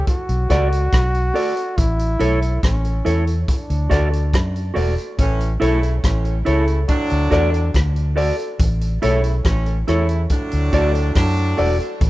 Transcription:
0.07 trombone F#4, kick, closed hi-hat
0.29 fingered electric bass B1, closed hi-hat
0.49 fingered electric bass C#2, upright piano F#4 A4 D5, clean electric guitar F#4 A4 D5, kick, cross-stick, closed hi-hat
0.70 muted clean electric guitar stroke, closed hi-hat
0.93 fingered electric bass B1, kick, cross-stick, closed hi-hat
1.15 closed hi-hat
1.34 clean electric guitar F#4 A4 D5, upright piano F#4 A4 D5, open hi-hat
1.56 upright piano A4 D5, closed hi-hat
1.78 fingered electric bass A1, trombone E4, kick, closed hi-hat
1.99 closed hi-hat
2.19 fingered electric bass B1, upright piano E4 A4 C#5, clean electric guitar E4 A4 C#5, closed hi-hat
2.42 closed hi-hat
2.63 fingered electric bass A1, trombone C#4, kick, cross-stick, closed hi-hat
2.85 upright piano A4 C#5, closed hi-hat
3.05 fingered electric bass E2, clean electric guitar E4 A4 C#5, upright piano E4 A4 C#5, closed hi-hat
3.27 closed hi-hat
3.48 trombone D4, kick, closed hi-hat
3.70 fingered electric bass D2, closed hi-hat
3.90 fingered electric bass D2, clean electric guitar F#4 A4 D5, upright piano F#4 A4 D5, kick, cross-stick, closed hi-hat
4.11 muted clean electric guitar stroke, closed hi-hat
4.34 fingered electric bass F#2, kick, cross-stick, closed hi-hat
4.56 closed hi-hat
4.74 fingered electric bass E1, clean electric guitar F#4 A4 D5, upright piano F#4 A4 D5, open hi-hat
4.98 closed hi-hat
5.19 fingered electric bass A1, horn section A2 E3 C#4, kick, closed hi-hat
5.40 closed hi-hat
5.60 fingered electric bass B1, horn section C#3 A3 E4, clean electric guitar E4 A4 C#5, upright piano E4 A4 C#5, closed hi-hat
5.83 closed hi-hat
6.03 fingered electric bass A1, horn section A2 E3 C#4, kick, cross-stick, closed hi-hat
6.25 upright piano A4 C#5, closed hi-hat
6.45 fingered electric bass C#2, horn section C#3 A3 E4, clean electric guitar E4 A4 C#5, upright piano E4 A4 C#5, closed hi-hat
6.68 closed hi-hat
6.88 horn section A2 F#3 D4, kick, closed hi-hat
7.10 fingered electric bass D2, closed hi-hat
7.31 fingered electric bass E2, clean electric guitar F#4 A4 D5, upright piano F#4 A4 D5, kick, cross-stick, closed hi-hat
7.52 muted clean electric guitar stroke, closed hi-hat
7.74 fingered electric bass D2, kick, cross-stick, closed hi-hat
7.96 closed hi-hat
8.16 clean electric guitar F#4 A4 D5, upright piano F#4 A4 D5, open hi-hat
8.39 upright piano A4 D5, closed hi-hat
8.60 fingered electric bass A1, kick, closed hi-hat
8.81 closed hi-hat
9.02 fingered electric bass B1, horn section C#3 A3 E4, upright piano E4 A4 C#5, clean electric guitar E4 A4 C#5, closed hi-hat
9.24 closed hi-hat
9.44 fingered electric bass A1, horn section A2 E3 C#4, kick, cross-stick, closed hi-hat
9.66 upright piano A4 C#5, closed hi-hat
9.87 fingered electric bass E2, horn section C#3 A3 E4, upright piano E4 A4 C#5, clean electric guitar E4 A4 C#5, cross-stick, closed hi-hat
10.09 closed hi-hat
10.30 horn section A2 F#3 D4, kick, closed hi-hat
10.51 fingered electric bass D2, closed hi-hat
10.73 fingered electric bass D2, upright piano F#4 A4 D5, clean electric guitar F#4 A4 D5, kick, closed hi-hat
10.94 muted clean electric guitar stroke, closed hi-hat
11.15 fingered electric bass F#2, horn section A2 F#3 D4, kick, cross-stick, closed hi-hat
11.37 closed hi-hat
11.57 fingered electric bass E1, upright piano F#4 A4 D5, clean electric guitar F#4 A4 D5, open hi-hat
11.80 closed hi-hat
12.01 fingered electric bass A1, kick, closed hi-hat

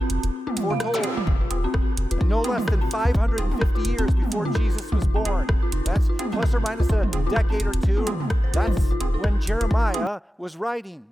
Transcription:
0.00 synth bell C4
0.10 sub bass F1, closed hi-hat
0.23 sub bass D#1, closed hi-hat
0.47 synth bell F4, high tom
0.57 closed hi-hat, mid tom
0.70 synth bell F5, high tom
0.80 cross-stick, closed hi-hat
0.94 synth bell G4, zap
1.04 synth stab C4 F4 G#4, closed hi-hat
1.17 synth bell F4, mid tom
1.27 sub bass F1, kick
1.41 synth bell F4
1.50 sub bass D#1, synth stab C4 F4 G#4, closed hi-hat
1.64 synth bell C4
1.74 sub bass F1, kick, cross-stick
1.97 sub bass F1, closed hi-hat
2.11 sub bass D#1, synth bell F4, closed hi-hat
2.21 synth bell D#4, kick
2.44 synth stab C4 F4 G#4, closed hi-hat, high tom
2.58 synth bell F4, mid tom
2.68 kick, cross-stick
2.81 synth bell C4
2.91 closed hi-hat
3.05 sub bass C2
3.14 sub bass F1, kick
3.28 synth bell F4
3.38 sub bass D#1, synth stab C4 F4 G#4, synth bell D#4, closed hi-hat
3.52 high tom
3.61 sub bass F1, kick, cross-stick
3.75 synth bell F4
3.85 sub bass F1, closed hi-hat
3.98 sub bass D#1, synth bell C4, closed hi-hat
4.08 kick
4.22 high tom
4.32 closed hi-hat, mid tom
4.45 synth bell F4, high tom
4.55 synth bell D#4, kick, cross-stick
4.78 closed hi-hat
4.92 sub bass C2, synth bell F4, mid tom
5.02 sub bass F1, kick
5.16 synth bell C4
5.25 sub bass D#1, synth stab C4 F4 G#4, closed hi-hat
5.49 sub bass F1, kick, cross-stick
5.63 synth bell F4
5.72 sub bass F1, synth bell D#4, closed hi-hat
5.86 sub bass D#1, closed hi-hat
5.96 kick
6.09 synth bell F4
6.19 synth stab C4 F4 G#4, closed hi-hat, high tom
6.33 synth bell C4, mid tom
6.43 kick, cross-stick
6.66 closed hi-hat
6.80 sub bass C2, synth bell F4
6.89 sub bass F1, synth bell D#4, kick
7.03 mid tom
7.13 sub bass D#1, synth stab C4 F4 G#4, closed hi-hat
7.27 synth bell F4, high tom
7.36 sub bass F1, kick, cross-stick
7.50 synth bell C4
7.60 sub bass F1, closed hi-hat
7.74 sub bass D#1, closed hi-hat
7.83 kick
7.97 synth bell F4, high tom
8.07 synth stab C4 F4 G#4, closed hi-hat, mid tom
8.20 high tom
8.30 kick, cross-stick, closed hi-hat
8.44 synth bell C5
8.54 sub bass C2, synth bell F4, closed hi-hat
8.67 sub bass G#1, synth bell D#4, mid tom
8.77 sub bass F1, kick
8.91 synth bell F4
9.00 sub bass D#1, synth stab C4 F4 G#4, closed hi-hat
9.14 synth bell D#4
9.24 sub bass F1, kick, cross-stick
9.47 sub bass F1, closed hi-hat
9.61 sub bass D#1, synth bell F4, closed hi-hat
9.71 synth bell D#4, kick
9.94 synth stab C4 F4 G#4, closed hi-hat, high tom

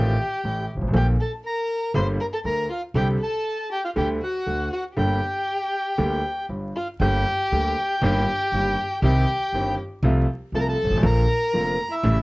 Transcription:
Already playing: upright bass A1, grand piano A1 A2 D#3 A3 C4 F4, violin G4, bandoneon G5
0.44 upright bass A1, grand piano A1 A2
0.75 upright bass G1, grand piano G1
0.81 upright bass G#1, grand piano G#1
0.87 upright bass A1, grand piano A1
0.93 upright bass A#1, grand piano A#1 A#2 D3 F3 A#3 F4, violin G4, bandoneon G5
1.20 violin A4, bandoneon A5
1.45 violin A#4, bandoneon A#5
1.94 upright bass G1, grand piano G1 G2 D3 G3 A#3 G4, violin C5, bandoneon C6
2.20 violin A#4, bandoneon A#5
2.33 violin A4, bandoneon A5
2.44 upright bass D2, grand piano D2 D3, violin A#4, bandoneon A#5
2.70 violin F4, bandoneon F5
2.94 upright bass C2, grand piano C2 C3 D3 G3 C4 G4, violin G4, bandoneon G5
3.20 violin A4, bandoneon A5
3.72 violin G4, bandoneon G5
3.84 violin F4, bandoneon F5
3.96 upright bass D2, grand piano D2 D3 G3 A3 G4, violin G4, bandoneon G5
4.22 violin F#4, bandoneon F#5
4.46 upright bass D2, grand piano D2 D3
4.73 violin F#4, bandoneon F#5
4.97 upright bass G1, grand piano G1 G2 D3 G3 A#3 G4, violin G4, bandoneon G5
5.98 upright bass D2, grand piano D2 D3 G3 A#3 G4
6.49 upright bass G1, grand piano G1 G2
6.76 violin F4, bandoneon F5
7.00 upright bass G1, grand piano G1 G2 D3 G3 A#3 G4, violin G4, bandoneon G5
7.51 upright bass D2, grand piano D2 D3 G3 A#3 G4
8.01 upright bass G1, grand piano G1 G2 D#3 G3 A#3 G4, violin G4, bandoneon G5
8.52 upright bass G1, grand piano G1 G2 D#3 G3 A#3 G4
9.02 upright bass C2, grand piano C2 C3 D#3 G3 C4 G4, violin G4, bandoneon G5
9.53 upright bass G1, grand piano G1 G2 D#3 G3 C4 G4
10.03 upright bass C2, grand piano C2 C3 F3 A3 F4
10.52 upright bass C2, grand piano C2 C3 F3 A3 F4, violin A4, bandoneon A5
10.60 violin A#4, bandoneon A#5
10.69 violin A4, bandoneon A5
10.83 upright bass G1, grand piano G1
10.90 upright bass G#1, grand piano G#1
10.96 upright bass A1, grand piano A1
11.03 upright bass A#1, grand piano A#1 A#2 D3 F3 A#3 F4, violin A#4, bandoneon A#5
11.53 upright bass F1, grand piano F1 F2 D3 F3 A#3 F4
11.91 violin E4, bandoneon E5
12.03 upright bass A1, grand piano A1 A2 C#3 G3 A3 E4

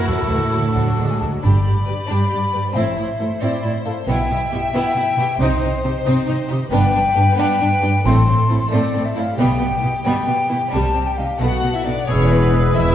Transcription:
Already playing: violin section E4 F#4
0.07 double bass section D2, cello section A2, viola section F#3 A3, french horn section F#4, oboe A4, violin section A4
0.31 double bass section D2, viola section E3
0.53 double bass section D2, viola section F#3
0.74 double bass section D2, viola section F#3, violin section D4, flute F#5
0.99 double bass section D2, viola section G#3
1.09 flute G#5
1.19 double bass section D2, viola section F#3, flute A5
1.42 double bass section G1, cello section G2, violin section D4 D5, viola section G4, flute B5
1.65 cello section G2, violin section G4, viola section G4
1.86 cello section G2, viola section G4, violin section B4
2.07 cello section G2, violin section D4, viola section G4, flute B5
2.29 cello section G2, violin section G4, viola section G4
2.52 cello section G2, viola section G4, violin section B4
2.74 double bass section A1, cello section A2, violin section C4 C5, viola section E4, flute E5
2.97 cello section A2, violin section E4, viola section E4
3.19 cello section A2, viola section E4, violin section A4
3.41 cello section A2, violin section C4, viola section E4, flute D5
3.63 cello section A2, violin section E4, viola section E4
3.73 flute E5
3.85 cello section A2, viola section E4, violin section A4, flute F5
4.07 double bass section B1, cello section B2, violin section B3 E5, viola section E4, flute G5
4.30 cello section B2, violin section E4, viola section E4
4.52 cello section B2, viola section E4, violin section G4
4.73 cello section B2, violin section B3, viola section E4, flute G5
4.96 cello section B2, viola section E4, violin section E4
5.18 cello section B2, viola section E4, violin section G4
5.39 double bass section C2, cello section C3, violin section C4 C5, viola section D#4, flute C5
5.62 cello section C3, violin section D#4, viola section D#4
5.84 cello section C3, viola section D#4, violin section G4
6.05 cello section C3, violin section C4, viola section D#4
6.26 cello section C3, viola section D#4, violin section D#4
6.48 cello section C3, viola section D#4, violin section G4
6.70 double bass section G1, cello section G2, violin section B3 B4, viola section D4, flute G5
6.92 cello section G2, violin section D4, viola section D4
7.14 cello section G2, viola section D4, violin section G4
7.36 cello section G2, violin section B3, viola section D4, flute G5
7.60 cello section G2, violin section D4, viola section D4
7.81 cello section G2, viola section D4, violin section G4
8.05 double bass section A1, cello section A2, violin section A3 A4, viola section C4, flute C6
8.27 cello section A2, violin section C4, viola section C4
8.50 cello section A2, viola section C4, violin section E4
8.70 cello section A2, violin section A3, viola section C4, flute D5
8.94 cello section A2, violin section C4, viola section C4
9.05 flute E5
9.16 cello section A2, viola section C4, violin section E4, flute F5
9.38 double bass section B1, cello section B2, violin section G3 G4, viola section B3, flute G5
9.60 cello section B2, viola section B3, violin section B3
9.80 cello section B2, viola section B3, violin section E4
10.03 cello section B2, violin section G3, viola section B3, flute G5
10.26 cello section B2, violin section B3, viola section B3
10.49 cello section B2, viola section B3, violin section E4
10.71 double bass section C2, cello section C3, violin section G3, viola section G3, flute A5
10.95 cello section C3, viola section G3, violin section C4
11.07 flute G5
11.17 cello section C3, viola section G3, violin section D#4, flute F5
11.39 double bass section B1, cello section B2, violin section A3 A4 F#5, viola section B3 F#4, flute F#5
11.60 violin section B3, viola section B3
11.65 cello section B2
11.74 viola section E4, violin section E5
11.83 viola section B3 D4, violin section D#4 D5
11.88 cello section B2
12.07 double bass section E1, cello section E2, violin section G#3 B3 C#5, french horn section G#3 E4, viola section C#4, oboe G#4, clarinet G#4, trumpet B4, flute E6
12.29 violin section G#3 B3 B4, viola section B3
12.54 violin section G#3 B3
12.75 double bass section E1, cello section E2, violin section G#3 B3 E5, french horn section G#3 E4, viola section E4, oboe E4, clarinet G#4, trumpet B4, flute E6

